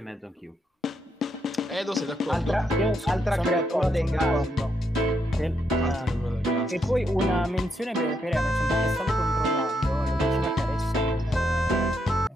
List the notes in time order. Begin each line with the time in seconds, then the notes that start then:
0.84 snare
1.21 snare
1.44 snare
1.58 snare
1.97 snare
2.20 snare
2.33 A1, kick, closed hi-hat
2.70 A1 C4 E4 A4 C5 E5, closed hi-hat
2.94 closed hi-hat
3.07 A1, kick, cross-stick, closed hi-hat
3.44 C4 E4 A4 C5 E5, closed hi-hat
3.69 muted clean electric guitar stroke, closed hi-hat
3.83 C2, kick, closed hi-hat
4.07 C5 E5, closed hi-hat
4.20 C2 C4 E4 A4 C5 E5, closed hi-hat
4.44 muted clean electric guitar stroke, closed hi-hat
4.57 A1, kick, cross-stick, closed hi-hat
4.82 closed hi-hat
4.95 C4 E4 A4 C5 E5, closed hi-hat
5.33 E1, kick, closed hi-hat
5.70 E1 B3 E4 G4 B4 E5, closed hi-hat
5.94 closed hi-hat
6.07 F#1, kick, cross-stick, closed hi-hat
6.45 B3 E4 G4 B4 E5, closed hi-hat
6.69 muted clean electric guitar stroke, closed hi-hat
6.82 G1, kick, closed hi-hat
7.07 B4 E5, closed hi-hat
7.19 A1 B3 E4 G4 B4 E5, closed hi-hat
7.43 muted clean electric guitar stroke, closed hi-hat
7.58 kick, cross-stick, closed hi-hat
7.82 closed hi-hat
7.95 B3 E4 G4 B4 E5, closed hi-hat
8.19 muted clean electric guitar stroke
8.33 A1 C5, kick, closed hi-hat
8.69 A1 C4 E4 A4 C5 E5, closed hi-hat
8.94 B4, closed hi-hat
9.07 A1 A4, kick, cross-stick, closed hi-hat
9.44 C4 E4 A4 C5 E5, closed hi-hat
9.68 muted clean electric guitar stroke, closed hi-hat
9.83 C2 E4, kick, closed hi-hat
10.06 C5 E5, closed hi-hat
10.19 C2 C4 E4 A4 C5 E5, closed hi-hat
10.42 C4 E4 A4, closed hi-hat
10.57 A1, kick, cross-stick, closed hi-hat
10.81 closed hi-hat
10.94 C4 E4 A4 C5 E5, closed hi-hat
11.18 muted clean electric guitar stroke
11.32 E1 C5, kick, closed hi-hat
11.69 E1 G3 B3 E4 G4 B4 E5, closed hi-hat
11.93 B4, closed hi-hat
12.06 F#1 A4, kick, cross-stick, closed hi-hat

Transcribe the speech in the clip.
e mezzo anch'io. Edo, sei d'accordo? Altra, Io so- altra sono creatura sono gas. d'accordo. Del- Altra ah. creatura del gas. E sì. poi una menzione per, per Emerson, perché stavo controllando, lo diceva Caressa in, eh, in-